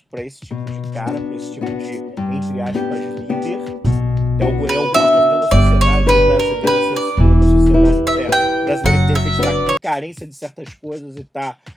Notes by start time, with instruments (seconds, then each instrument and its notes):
0.51 nylon-string guitar B2
1.06 nylon-string guitar B3 D4 F#4
1.61 nylon-string guitar B3 D4 F#4
2.17 nylon-string guitar G2
2.74 nylon-string guitar B3 D4 G4
3.29 nylon-string guitar B3 D4 G4
3.85 upright bass B1, nylon-string guitar B2
4.41 nylon-string guitar B3 D4 F#4
4.69 mandolin B4
4.94 nylon-string guitar B3 D4 F#4, mandolin E5
5.51 upright bass G1, nylon-string guitar G3, mandolin D5
5.81 mandolin C#5
6.06 nylon-string guitar D4 G4 B4, mandolin B4
6.39 mandolin A#4
6.63 nylon-string guitar D4 G4 B4, mandolin B4
6.96 mandolin D5
7.18 upright bass E1, nylon-string guitar E3
7.74 nylon-string guitar E4 G4 B4
8.07 mandolin E5
8.28 nylon-string guitar E4 G4 B4
8.32 mandolin G5
8.84 upright bass F#1, nylon-string guitar F#3, mandolin F#5
9.15 mandolin E5
9.39 nylon-string guitar D4 F#4 B4
9.43 mandolin D5
9.69 mandolin C#5